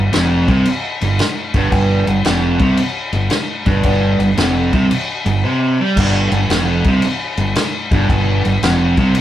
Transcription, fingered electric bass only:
0.00 0.12 G1 medium
0.14 0.46 F1 medium
0.48 0.64 C2 loud
0.68 muted fingered electric bass stroke soft
1.02 1.18 G1 medium
1.54 1.71 G1 medium
1.72 2.05 G1 loud
2.08 2.24 G1 medium
2.26 2.58 F1 medium
2.60 2.77 C2 loud
2.78 muted fingered electric bass stroke soft
3.13 3.29 G1 medium
3.66 3.83 G1 medium
3.84 4.17 G1 loud
4.19 4.36 G1 medium
4.38 4.70 F1 medium
4.72 4.89 C2 medium
4.91 muted fingered electric bass stroke soft
5.26 5.42 G1 medium
5.96 6.29 G1 loud
6.32 6.48 G1 medium
6.49 6.82 F1 medium
6.85 7.01 C2 loud
7.02 muted fingered electric bass stroke soft
7.38 7.54 G1 medium
7.92 8.08 G1 medium
8.09 8.42 G1 loud
8.46 8.61 G1 medium
8.62 8.95 F1 medium
8.98 9.14 C2 medium
9.15 muted fingered electric bass stroke soft

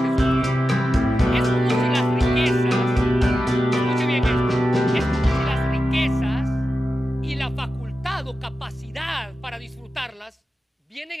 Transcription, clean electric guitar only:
0.00 0.17 E3 medium
0.00 0.19 G3 medium
0.00 0.18 E4 medium
0.00 0.19 G4 medium
0.18 0.68 C3 medium
0.18 0.67 E3 medium
0.18 0.45 G3 medium
0.18 0.43 E4 medium
0.18 0.43 G4 medium
0.44 0.69 G3 soft
0.44 0.69 E4 medium
0.44 0.70 G4 medium
0.68 1.17 E3 medium
0.68 0.96 G3 medium
0.68 0.94 E4 medium
0.68 0.94 G4 medium
0.94 1.19 G3 medium
0.94 1.18 E4 medium
0.94 1.21 G4 medium
1.19 1.74 B2 medium
1.19 1.69 G3 medium
1.19 1.46 A3 medium
1.19 1.46 D4 medium
1.19 1.44 G4 medium
1.45 1.71 A3 medium
1.45 1.71 D4 medium
1.45 1.72 G4 medium
1.70 2.21 G3 medium
1.70 2.20 A3 medium
1.70 2.21 D4 medium
1.70 2.22 G4 medium
2.21 2.71 B2 medium
2.21 2.71 G3 medium
2.21 2.46 A3 medium
2.21 2.45 D4 medium
2.21 2.45 G4 medium
2.45 2.71 A3 soft
2.45 2.72 D4 medium
2.45 2.73 G4 medium
2.71 3.21 G3 medium
2.71 2.97 A3 medium
2.71 2.96 D4 medium
2.71 2.95 G4 medium
2.96 3.21 A3 medium
2.96 3.21 D4 medium
2.96 3.22 G4 medium
3.21 3.72 B2 medium
3.21 3.71 G3 medium
3.21 3.48 A3 medium
3.21 3.47 D4 medium
3.21 3.45 G4 medium
3.47 3.72 A3 soft
3.47 3.72 D4 medium
3.47 3.73 G4 medium
3.72 4.22 G3 medium
3.72 4.23 A3 medium
3.72 4.24 D4 medium
3.72 4.24 G4 medium
4.23 4.73 B2 medium
4.23 4.73 G3 medium
4.23 4.50 A3 medium
4.23 4.48 D4 medium
4.23 4.47 G4 medium
4.49 4.74 A3 soft
4.49 4.74 D4 medium
4.49 4.75 G4 medium
4.74 5.23 G3 medium
4.74 5.00 A3 medium
4.74 4.99 D4 medium
4.74 4.98 G4 medium
4.99 5.24 A3 soft
4.99 5.23 D4 medium
4.99 5.22 G4 medium
5.24 10.04 C3 medium
5.24 10.05 E3 medium
5.24 10.06 G3 medium
5.24 10.07 E4 medium
5.24 10.07 G4 medium

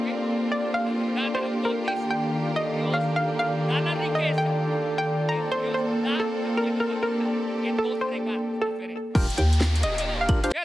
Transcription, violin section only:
0.00 1.84 C4 medium
0.00 8.66 D4 medium
0.00 7.07 F4 medium
0.00 5.25 G4 medium
1.88 5.25 A#3 medium
5.29 8.66 C4 medium
5.29 8.66 A4 medium
7.11 8.68 G4 medium
9.15 10.52 A#3 medium
9.15 10.52 D4 medium
9.15 10.52 F4 medium
9.15 10.52 G4 loud

